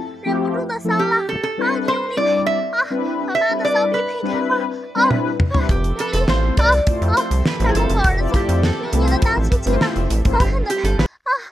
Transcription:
0.00 0.36 A4 medium
0.25 0.59 F3 medium
0.25 0.59 A3 medium
0.25 0.59 C4 medium
0.25 0.59 E4 medium
0.25 0.59 G4 loud
0.84 0.98 F3 medium
0.84 0.98 A3 medium
0.84 0.99 C4 medium
0.84 0.99 E4 medium
0.84 0.99 A4 medium
0.99 1.26 G4 medium
1.29 1.42 A4 medium
1.43 1.89 A4 medium
1.58 1.91 G3 medium
1.58 1.91 C4 medium
1.58 1.92 D4 medium
1.58 1.92 E4 medium
1.58 1.92 B4 medium
1.88 2.15 C5 loud
2.17 2.59 G3 medium
2.17 2.59 C4 medium
2.17 2.59 D4 medium
2.17 2.59 E4 medium
2.17 2.59 D5 medium
2.17 2.44 D5 loud
2.46 3.34 E5 loud
2.90 3.24 G3 medium
2.90 3.24 C4 medium
2.90 3.24 D4 medium
2.90 3.24 E4 medium
2.90 3.24 B4 medium
3.35 3.64 E5 loud
3.49 3.91 G3 medium
3.49 3.91 C4 medium
3.49 3.91 D4 medium
3.49 3.92 E4 medium
3.49 3.92 B4 medium
3.65 3.91 D5 medium
3.94 5.36 B4 medium
4.22 4.65 G3 medium
4.22 4.65 C4 medium
4.22 4.65 D4 medium
4.22 4.65 E4 medium
4.22 4.65 B4 loud
4.95 5.29 G3 medium
4.95 5.30 C4 medium
4.95 5.30 D4 medium
4.95 5.30 E4 medium
4.95 5.30 B4 loud
5.11 high tom medium
5.40 mid tom loud
5.54 5.68 G3 medium
5.54 5.69 C4 medium
5.54 5.69 D4 medium
5.54 5.69 E4 medium
5.54 5.69 B4 medium
5.54 floor tom loud
5.69 5.92 F1 loud
5.69 10.36 F3 medium
5.69 11.06 C4 medium
5.69 10.36 G4 medium
5.69 6.00 G4 medium
5.69 10.36 A4 medium
5.69 10.36 E5 medium
5.69 kick loud
5.69 closed hi-hat medium
5.84 closed hi-hat soft
5.99 6.13 A4 loud
5.99 closed hi-hat medium
6.13 6.25 F1 loud
6.13 6.29 A4 medium
6.13 closed hi-hat medium
6.28 6.51 A1 loud
6.28 6.62 A3 medium
6.28 6.62 C4 medium
6.28 6.62 E4 medium
6.28 6.62 F4 medium
6.28 6.62 C5 medium
6.28 6.56 C5 loud
6.28 snare loud
6.57 6.80 C2 loud
6.57 7.17 D5 loud
6.57 kick medium
6.57 closed hi-hat medium
6.72 closed hi-hat medium
6.87 6.93 F2 soft
6.87 7.29 A3 medium
6.87 7.29 C4 medium
6.87 7.29 E4 medium
6.87 7.29 F4 medium
6.87 7.29 C5 medium
6.87 kick loud
6.87 closed hi-hat loud
7.02 7.13 F2 loud
7.02 closed hi-hat soft
7.17 7.45 C5 loud
7.17 closed hi-hat medium
7.31 7.42 C2 loud
7.31 closed hi-hat medium
7.46 7.70 B4 loud
7.46 snare loud
7.60 7.72 A1 loud
7.60 7.94 A3 medium
7.60 7.94 C4 medium
7.60 7.94 E4 medium
7.60 7.94 F4 medium
7.60 7.94 C5 medium
7.60 closed hi-hat soft
7.69 7.76 G#4 medium
7.75 7.86 G1 loud
7.75 8.35 A4 loud
7.75 closed hi-hat medium
7.90 8.01 F#1 medium
7.90 closed hi-hat medium
8.04 8.27 F1 loud
8.04 kick loud
8.04 closed hi-hat medium
8.19 8.61 A3 medium
8.19 8.62 C4 medium
8.19 8.62 E4 medium
8.19 8.62 F4 medium
8.19 8.62 D5 medium
8.34 8.65 G4 medium
8.34 kick medium
8.34 closed hi-hat medium
8.49 8.72 F2 loud
8.49 closed hi-hat medium
8.63 9.78 A4 medium
8.63 snare loud
8.93 9.16 C2 medium
8.93 9.35 A3 medium
8.93 9.35 C4 medium
8.93 9.35 E4 medium
8.93 9.36 F4 medium
8.93 9.00 B4 medium
8.93 closed hi-hat medium
9.01 9.39 C5 medium
9.08 closed hi-hat medium
9.22 kick loud
9.22 closed hi-hat medium
9.37 9.49 A1 medium
9.52 kick loud
9.52 closed hi-hat medium
9.66 9.78 G1 medium
9.66 10.00 A3 medium
9.66 10.00 C4 medium
9.66 10.00 E4 medium
9.66 10.00 F4 medium
9.66 10.00 C5 loud
9.66 closed hi-hat medium
9.81 snare loud
9.96 10.07 F1 medium
9.96 closed hi-hat soft
10.10 10.22 A1 loud
10.10 closed hi-hat medium
10.25 10.37 G#1 loud
10.25 10.39 A3 medium
10.25 10.40 C4 medium
10.25 10.40 E4 medium
10.25 10.40 F4 medium
10.25 10.40 C5 medium
10.25 kick loud
10.25 closed hi-hat medium
10.40 10.63 G1 medium
10.40 11.06 G3 medium
10.40 11.06 F4 medium
10.40 10.49 G4 medium
10.40 kick loud
10.40 closed hi-hat medium
10.70 10.85 G4 medium
10.70 closed hi-hat medium
10.84 10.95 G1 medium
10.84 10.98 A4 medium
10.84 closed hi-hat medium
10.98 11.06 A1 loud
10.98 11.06 A3 medium
10.98 11.06 D4 medium
10.98 11.06 F4 medium
10.98 11.06 G4 medium
10.98 11.06 B4 loud
10.98 11.06 C5 medium
10.98 snare loud

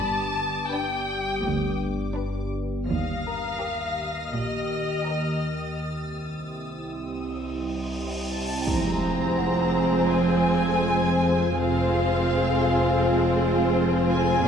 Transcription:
0.00 0.57 G1 medium
0.00 2.85 G1 medium
0.00 0.57 G2 medium
0.00 0.71 A5 medium
0.00 2.49 D6 soft
0.00 1.77 D#6 soft
0.71 1.25 D4 soft
0.71 1.26 B4 soft
0.71 1.80 G5 medium
1.44 2.01 D2 soft
2.16 2.70 D4 soft
2.16 2.70 B4 soft
2.89 3.46 D#2 soft
2.89 5.78 D#2 medium
2.89 4.30 F5 medium
2.89 8.27 D#6 soft
2.89 6.39 F6 soft
2.89 5.84 A#6 soft
3.27 5.39 A#4 soft
3.27 5.39 A#5 soft
3.61 4.15 G4 soft
3.61 4.15 A#4 soft
4.33 4.91 A#1 soft
4.33 4.91 A#2 soft
4.33 5.78 D#5 medium
5.07 5.60 G4 soft
5.07 5.60 A#4 soft
5.78 8.67 C2 soft
5.78 cymbal swell soft
5.84 6.83 A6 soft
6.39 7.55 E6 soft
8.30 8.64 A5 soft
8.66 11.52 F1 soft
8.66 11.52 F2 medium
8.66 11.52 F2 soft
8.66 11.52 F3 soft
8.66 11.53 F3 soft
8.66 11.52 G#3 soft
8.66 11.52 C4 soft
8.66 11.53 C4 soft
8.66 11.53 G#4 soft
8.66 11.53 C5 soft
8.66 10.12 A#5 soft
8.66 impact soft
9.38 11.52 F#5 soft
10.12 11.56 G#5 medium
11.56 14.42 F1 soft
11.56 14.42 F2 soft
11.56 14.43 F2 medium
11.56 14.42 F3 soft
11.56 14.42 G#3 soft
11.56 14.41 C4 soft
11.56 14.42 C4 soft
11.56 14.41 F4 soft
11.56 14.42 F4 soft
11.56 14.41 G#4 soft
11.56 14.42 C5 soft
11.56 13.73 F5 medium
12.64 14.47 F5 soft
14.09 14.43 G#5 medium

